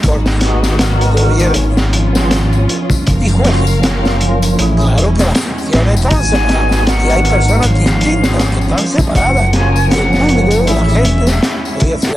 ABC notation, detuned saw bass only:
X:1
M:4/4
L:1/16
Q:"Swing 16ths" 1/4=79
K:G#dor
V:1 name="Detuned saw bass" clef=bass
G,,,8 G,,,6 z2 | F,,,8 =A,,,2 =E,,,2 z2 A,,, E,,, | G,,,8 G,,,6 z2 | F,,,8 =A,,,2 =E,,,2 z4 |]